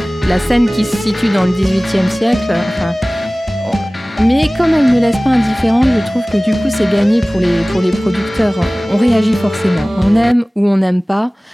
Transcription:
Already playing: D#2 G#4
0.22 E1 E3 B3 D4 G#4, kick, snare, ride
0.45 muted overdriven electric guitar stroke
0.66 B1 B3 D4 E4 G#4, snare, ride
0.92 A1 A4, snare, ride
1.15 E3 B3 D4 G#4
1.37 B1, snare, ride
1.43 G#4
1.63 A1 C#5, kick, snare, crash
1.84 A2 G3 C#4 E4
2.08 snare, ride
2.29 D2 D5, ride
2.33 D#5, snare
2.55 A2 G3 C#4 E4
2.77 E2, snare, ride
3.02 E2 A2 G3 C#4 E4 E5, kick, snare, ride
3.24 muted overdriven electric guitar stroke
3.47 G2 E5, snare, ride
3.73 F#2 G5, snare, ride
3.94 A2 G3 C#4 E4
4.17 D2 G5, snare, ride
4.43 A1 E5, kick, snare, ride
4.64 A2 G3 C#4 E4
4.88 C#2, snare, ride
5.13 C#2 G5, snare, ride
5.33 A2 G3 C#4 E4
5.57 E2 G5, snare, ride
5.82 F#2 A2 G3 C#4 E4 E5, kick, snare, ride
6.04 muted overdriven electric guitar stroke
6.27 E2, snare, ride
6.32 D#5
6.52 D2, snare, ride
6.74 A2 G3 C#4 E4
6.97 E2, snare, ride
7.01 C#5
7.23 A1, kick, snare, ride
7.44 A2 G3 C#4 E4
7.68 A4, snare, ride
7.91 D2, snare, ride
8.14 A2 G3 C#4 E4
8.36 E2, snare, ride
8.61 E2 A2 G3 C#4 E4, kick, snare, ride
8.84 muted overdriven electric guitar stroke
8.88 C4
9.07 G2, snare, ride
9.11 A3
9.32 F#2 G3, snare, ride
9.54 A2 G3 A3 C#4 E4
9.77 D2 G3, snare, ride
10.02 A1 E3, kick, snare, ride
10.24 A2 C3 G3 C#4 E4

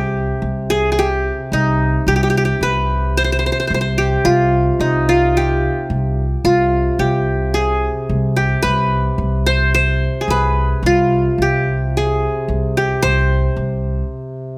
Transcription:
Already playing: C2 C3 G4
0.42 C2
0.70 G#4
0.92 G#4
0.99 G4
1.52 C2 D#4
2.07 C2 C3 G4
2.16 G4
2.23 G4
2.30 G4
2.37 G4
2.45 G4
2.61 C2 B4
3.17 C5
3.24 C5
3.32 C5
3.39 C5
3.46 C5
3.52 C5
3.60 C5
3.67 C2 C5
3.74 C5
3.81 C5
3.98 G4
4.25 C2 F4
4.79 C2 D#4
5.09 F4
5.37 G4
5.90 C2
6.44 C2 C3 F4
6.99 C2 G4
7.54 G#4
8.09 C2
8.36 G4
8.62 C2 B4
9.18 C2
9.46 C5
9.74 C5
10.21 G#4
10.28 C2 B4
10.83 C2 C3 F4
11.38 C2 G4
11.97 G#4
12.48 C2
12.77 G4
13.02 C2 C5
13.56 C2

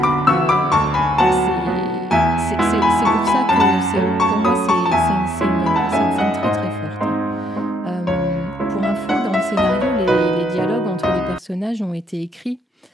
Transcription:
Already playing: B1 D3 B3 F#4 F#5 B5
0.03 B5 D6
0.27 D3 B3 F#4 C#6 E6
0.49 B5 D6
0.72 D2 A5 C#6
0.94 G#5 B5
1.18 F#3 B3 F#4 F#5 A5
1.66 F#3 B3 F#4
2.11 E2 E5 G#5
2.59 G#3 B3 E4
2.82 G#5 B5
3.05 G#3 B3 E4 A5 C#6
3.27 G#5 B5
3.49 F#2 A5
3.56 B5
3.60 F#5 A5
3.95 F#3 A3 C#4
4.20 A5 C#6
4.45 F#3 A3 C#4 B5 D#6
4.69 A5 C#6
4.86 A5
4.91 E2 E5 G#5
5.41 G#3 C#4 E4
5.66 B5
5.76 F#5 A5
5.92 F#2 A3 C#4 D#4 E5 G#5
6.18 D#5 F#5
6.43 G#2 C5 D#5
7.01 G#3 C4 D#4
7.56 G#3 C4 D#4
8.07 C#2 C#5
8.60 G#3 C#4 E4
8.83 E5
9.09 G#3 C#4 E4 F#5
9.34 E5
9.57 B1 D#5
9.69 B4
9.81 C#5
10.08 D#3 D#4 F#4 B4
10.58 D#3 D#4 F#4
11.03 C2 D#5

